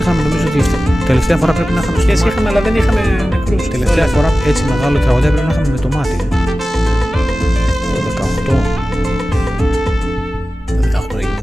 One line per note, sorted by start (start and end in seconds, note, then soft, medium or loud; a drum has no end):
0.00 0.43 D1 loud
0.00 1.92 C3 medium
0.00 1.93 F3 medium
0.00 3.82 A3 medium
0.00 1.93 D4 loud
0.00 low bongo medium
0.05 0.61 A4 loud
0.05 0.14 C5 medium
0.19 0.36 F3 medium
0.19 0.36 C4 medium
0.19 0.36 D4 medium
0.19 0.36 A4 medium
0.19 cross-stick medium
0.19 shaker medium
0.32 0.42 D5 medium
0.32 high bongo medium
0.32 low bongo medium
0.32 low conga medium
0.32 shaker medium
0.47 cross-stick loud
0.47 shaker medium
0.59 0.98 D1 loud
0.59 0.77 F3 medium
0.59 0.77 C4 medium
0.59 0.77 D4 medium
0.59 0.88 G4 loud
0.59 0.77 A4 medium
0.59 0.69 C5 medium
0.59 kick loud
0.59 open hi-hat medium
0.59 low bongo medium
0.59 shaker medium
0.74 cross-stick medium
0.74 high bongo soft
0.74 shaker medium
0.86 1.04 F3 loud
0.86 1.05 C4 medium
0.86 1.05 D4 medium
0.86 1.05 A4 loud
0.86 1.14 A4 loud
0.86 kick medium
0.86 low conga medium
0.86 shaker medium
1.01 1.09 C5 medium
1.01 shaker medium
1.14 1.33 E1 medium
1.14 1.24 A4 medium
1.14 1.39 A4 loud
1.14 kick medium
1.14 cross-stick medium
1.14 shaker medium
1.28 1.45 F3 medium
1.28 1.45 C4 medium
1.28 1.45 D4 medium
1.28 1.45 A4 medium
1.28 low bongo medium
1.28 shaker medium
1.41 1.60 D1 medium
1.41 1.70 F4 loud
1.41 high bongo medium
1.41 shaker medium
1.56 1.64 C5 medium
1.56 shaker medium
1.68 1.88 D1 medium
1.68 1.86 F3 medium
1.68 1.86 C4 medium
1.68 1.86 D4 medium
1.68 1.87 A4 medium
1.68 1.78 C5 medium
1.68 1.84 C5 loud
1.83 1.98 C5 loud
1.83 cross-stick loud
1.83 high bongo medium
1.83 shaker medium
1.95 2.25 A1 loud
1.95 3.85 C3 medium
1.95 2.13 G3 loud
1.95 6.01 G3 medium
1.95 2.14 C4 medium
1.95 2.14 E4 medium
1.95 3.84 E4 loud
1.95 2.14 A4 loud
1.95 2.52 A4 loud
1.95 kick loud
1.95 low conga medium
1.95 shaker medium
2.10 2.19 A4 medium
2.10 shaker medium
2.22 2.33 C5 medium
2.22 low bongo medium
2.37 2.66 E1 medium
2.37 2.54 G3 medium
2.37 2.54 C4 medium
2.37 2.54 E4 medium
2.37 2.54 A4 medium
2.37 cross-stick medium
2.37 shaker medium
2.50 2.78 G4 medium
2.50 2.60 C5 medium
2.50 high bongo medium
2.50 low bongo medium
2.50 low conga medium
2.50 shaker medium
2.65 cross-stick loud
2.65 shaker medium
2.77 2.97 A1 loud
2.77 2.95 G3 medium
2.77 2.95 C4 medium
2.77 2.96 E4 medium
2.77 2.96 A4 medium
2.77 3.28 A4 medium
2.77 2.92 D5 medium
2.77 kick loud
2.77 low bongo medium
2.92 3.00 C5 medium
2.92 cross-stick loud
2.92 high bongo soft
2.92 shaker medium
3.04 3.35 G1 loud
3.04 3.23 G3 loud
3.04 3.23 C4 medium
3.04 3.23 E4 medium
3.04 3.23 A4 loud
3.04 kick medium
3.04 low conga medium
3.04 shaker medium
3.19 3.28 D5 medium
3.19 shaker medium
3.32 3.42 C5 medium
3.32 kick medium
3.32 cross-stick medium
3.46 3.55 A1 medium
3.46 3.63 G3 medium
3.46 3.63 C4 medium
3.46 3.63 E4 medium
3.46 3.63 A4 medium
3.46 low bongo medium
3.46 shaker medium
3.59 3.77 C5 medium
3.59 high bongo medium
3.59 shaker medium
3.74 shaker medium
3.86 4.06 G1 loud
3.86 6.02 D3 medium
3.86 4.04 G3 medium
3.86 6.02 B3 medium
3.86 4.04 D4 medium
3.86 6.02 F4 loud
3.86 4.05 F4 medium
3.86 4.05 B4 medium
3.86 4.01 B4 loud
3.86 open hi-hat medium
3.86 shaker medium
4.01 4.16 B4 loud
4.01 cross-stick loud
4.01 high bongo medium
4.01 shaker medium
4.13 4.80 G1 loud
4.13 4.32 G3 medium
4.13 4.32 D4 medium
4.13 4.32 F4 medium
4.13 4.70 A4 loud
4.13 4.32 B4 loud
4.13 kick loud
4.13 low conga medium
4.13 shaker medium
4.28 4.37 A4 medium
4.28 shaker medium
4.40 4.51 B4 medium
4.40 low bongo medium
4.56 4.72 G3 medium
4.56 4.72 D4 medium
4.56 4.72 F4 medium
4.56 4.72 B4 medium
4.56 cross-stick medium
4.56 shaker medium
4.68 4.78 B4 medium
4.68 4.96 B4 loud
4.68 high bongo medium
4.68 low bongo medium
4.68 low conga medium
4.68 shaker medium
4.83 cross-stick loud
4.83 shaker medium
4.95 5.34 A1 medium
4.95 5.14 G3 medium
4.95 5.14 D4 medium
4.95 5.14 F4 medium
4.95 5.14 B4 medium
4.95 5.47 B4 loud
4.95 5.05 D5 medium
4.95 kick loud
4.95 low bongo medium
5.10 cross-stick loud
5.10 high bongo soft
5.10 shaker medium
5.22 5.41 G3 loud
5.22 5.41 D4 medium
5.22 5.41 F4 medium
5.22 5.41 B4 loud
5.22 kick medium
5.22 low conga medium
5.22 shaker medium
5.37 5.46 E5 medium
5.37 shaker medium
5.50 5.69 G1 medium
5.50 5.60 D5 medium
5.50 kick medium
5.50 cross-stick medium
5.65 5.81 G3 medium
5.65 5.81 D4 medium
5.65 5.81 F4 medium
5.65 5.81 B4 medium
5.65 low bongo medium
5.65 shaker medium
5.77 5.97 G1 medium
5.77 high bongo medium
5.77 shaker medium
5.92 6.00 B4 medium
5.92 shaker medium
6.04 6.54 F1 loud
6.04 10.64 C3 medium
6.04 6.23 F3 medium
6.04 10.64 F3 medium
6.04 10.64 A3 medium
6.04 6.23 C4 medium
6.04 8.20 E4 loud
6.04 6.23 E4 medium
6.04 6.14 A4 medium
6.04 6.23 A4 medium
6.04 open hi-hat medium
6.04 shaker medium
6.20 cross-stick loud
6.20 high bongo medium
6.20 shaker medium
6.31 6.50 F3 loud
6.31 6.50 C4 medium
6.31 6.50 E4 medium
6.31 6.50 A4 loud
6.31 6.46 A4 loud
6.31 kick loud
6.31 low conga medium
6.31 shaker medium
6.46 6.53 G4 medium
6.46 6.55 A4 medium
6.46 shaker medium
6.58 7.16 A4 loud
6.58 6.69 C5 medium
6.58 low bongo soft
6.74 7.02 A1 medium
6.74 6.90 F3 medium
6.74 6.90 C4 medium
6.74 6.90 E4 medium
6.74 6.90 A4 medium
6.74 cross-stick medium
6.74 shaker medium
6.86 6.96 C5 medium
6.86 high bongo medium
6.86 low bongo medium
6.86 low conga medium
6.86 shaker medium
7.01 cross-stick loud
7.01 shaker medium
7.13 7.33 F1 medium
7.13 7.32 F3 medium
7.13 7.32 C4 medium
7.13 7.32 E4 medium
7.13 7.32 A4 medium
7.13 8.23 C5 loud
7.13 7.24 D5 medium
7.13 kick loud
7.13 low bongo medium
7.29 7.37 C5 medium
7.29 cross-stick loud
7.29 high bongo soft
7.29 shaker medium
7.40 7.71 A1 loud
7.40 7.59 F3 loud
7.40 7.59 C4 medium
7.40 7.59 E4 medium
7.40 7.59 A4 loud
7.40 kick loud
7.40 low conga medium
7.40 shaker medium
7.55 7.64 D5 medium
7.55 shaker medium
7.68 7.78 C5 medium
7.68 kick medium
7.68 cross-stick medium
7.83 7.92 F1 medium
7.83 7.99 F3 medium
7.83 7.99 C4 medium
7.83 7.99 E4 medium
7.83 8.00 A4 medium
7.83 low bongo medium
7.83 shaker medium
7.95 8.13 C5 medium
7.95 high bongo medium
7.95 shaker medium
8.10 shaker medium
8.22 8.42 D1 loud
8.22 8.41 F3 medium
8.22 8.41 C4 medium
8.22 10.66 D4 loud
8.22 8.41 D4 medium
8.22 8.41 A4 medium
8.22 8.37 C5 loud
8.22 open hi-hat medium
8.22 shaker medium
8.38 8.52 C5 medium
8.38 cross-stick loud
8.38 high bongo medium
8.38 shaker medium
8.50 9.16 D1 loud
8.50 8.68 F3 loud
8.50 8.68 C4 medium
8.50 8.68 D4 medium
8.50 8.79 F4 loud
8.50 8.68 A4 loud
8.50 kick loud
8.50 low conga medium
8.50 shaker medium
8.65 8.73 A4 medium
8.65 shaker medium
8.76 8.87 A4 medium
8.76 9.05 A4 medium
8.76 low bongo medium
8.92 9.08 F3 medium
8.92 9.08 C4 medium
8.92 9.09 D4 medium
8.92 9.09 A4 medium
8.92 cross-stick medium
8.92 shaker medium
9.04 9.34 A4 medium
9.04 9.14 C5 medium
9.04 high bongo medium
9.04 low conga medium
9.04 shaker medium
9.20 cross-stick loud
9.20 shaker medium
9.32 9.71 D1 loud
9.32 9.50 F3 medium
9.32 9.50 C4 medium
9.32 9.50 D4 medium
9.32 9.61 G4 medium
9.32 9.50 A4 medium
9.32 9.42 C5 medium
9.32 kick loud
9.32 open hi-hat medium
9.32 low bongo medium
9.32 shaker soft
9.47 cross-stick loud
9.47 high bongo soft
9.47 shaker medium
9.58 9.77 F3 loud
9.58 9.77 C4 medium
9.58 9.77 D4 medium
9.58 9.77 A4 loud
9.58 10.41 A4 medium
9.58 kick medium
9.58 low conga medium
9.58 shaker medium
9.73 9.82 A4 medium
9.73 shaker medium
9.86 10.06 E1 loud
9.86 9.96 A4 medium
9.86 kick medium
9.86 cross-stick medium
9.86 shaker medium
10.01 10.13 F3 medium
10.01 10.14 C4 medium
10.01 10.14 D4 medium
10.01 10.14 A4 medium
10.01 low bongo medium
10.01 shaker medium
10.68 10.98 A1 loud
10.68 10.86 G3 medium
10.68 10.86 C4 medium
10.68 10.86 E4 medium
10.68 10.87 A4 loud
10.68 low conga medium
10.68 shaker medium
10.83 10.91 G4 medium
10.83 shaker medium
10.94 11.05 A4 medium
10.94 low bongo medium
11.10 11.38 E1 medium
11.10 11.27 G3 medium
11.10 11.27 C4 medium
11.10 11.27 E4 medium
11.10 11.27 A4 medium
11.10 cross-stick medium
11.10 shaker medium
11.22 11.41 G4 loud
11.22 high bongo medium
11.22 low bongo medium
11.22 low conga medium
11.22 shaker medium
11.38 11.41 A4 medium
11.38 cross-stick medium
11.38 shaker medium